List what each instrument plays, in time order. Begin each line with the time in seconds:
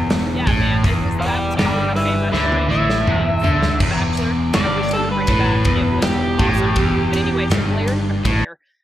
Already playing: picked electric bass E1, overdriven electric guitar E2
0.10 snare, open hi-hat
0.47 picked electric bass A1, overdriven electric guitar A2, kick, open hi-hat
0.84 picked electric bass E1, overdriven electric guitar E2, kick, open hi-hat
1.20 electric slide guitar D5 G5, open hi-hat
1.57 picked electric bass G1, overdriven electric guitar G2, electric slide guitar D5 G5, snare, open hi-hat
1.96 electric slide guitar B4 E5, open hi-hat
2.32 picked electric bass D2, overdriven electric guitar D3, electric slide guitar B4 E5, snare
2.52 high tom
2.69 picked electric bass A1, overdriven electric guitar A2, electric slide guitar E5
2.90 snare
3.06 picked electric bass E1, overdriven electric guitar E2, mid tom
3.43 picked electric bass D2, overdriven electric guitar D3, floor tom
3.62 snare
3.80 picked electric bass E1, overdriven electric guitar E2, kick, crash
4.17 ride
4.54 picked electric bass G1, overdriven electric guitar G2, electric slide guitar D5, snare, ride
4.91 electric slide guitar A4, ride
5.12 electric slide guitar B4
5.27 picked electric bass A1, overdriven electric guitar A2, kick, ride
5.65 picked electric bass E1, overdriven electric guitar E2, kick, ride
6.02 electric slide guitar G4, snare, ride
6.39 picked electric bass A1, overdriven electric guitar A2, kick, ride
6.76 picked electric bass E1, overdriven electric guitar E2, kick, ride
7.13 ride
7.50 picked electric bass G1, overdriven electric guitar G2, snare, ride
7.88 ride
8.25 picked electric bass A1, overdriven electric guitar A2, kick, ride